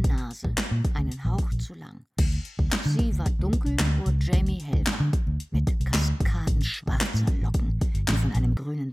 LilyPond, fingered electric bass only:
\new Staff \with { instrumentName = "Fingered electric bass" } { \clef bass \time 4/4 \key bes \lydian \tempo 4 = 112 bes,,8 r16 bes,,16 r16 bes,16 r16 d,16 r16 bes,,16 r16 bes,,16 r4 | d,8 r16 d,16 r16 d16 r16 d,16 r16 d,16 r16 bis,,16 d,8 cis,8 | d,8 r16 d,16 r16 d16 r16 d,16 r16 d,16 r16 bis,,16 d,8 gis,,8 | a,,8 r16 a,,16 r16 a,16 r16 a,,16 r16 a,,16 r16 g,,16 a,,8 bes,,8 | }